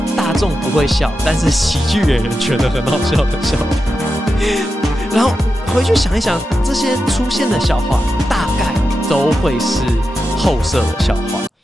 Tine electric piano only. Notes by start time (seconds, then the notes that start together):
Already playing: G3 A#3 C4 D#4
0.63 G3 A#3 C4 D#4
2.02 G3 A#3 D4 F4
2.86 G3 A#3 D4 F4
3.86 G3 A#3 D4 A#4
4.26 G#3 A#3 D#4 G4
5.11 G#3 A#3 D#4 G4
6.50 G#3 C4 D4 F4
7.34 G#3 C4 D4 F4
8.19 G3 A#3 C4 D#4
8.75 G3 A#3 C4 D#4
9.59 G3 A#3 C4 D#4
10.99 G3 A#3 D4 F4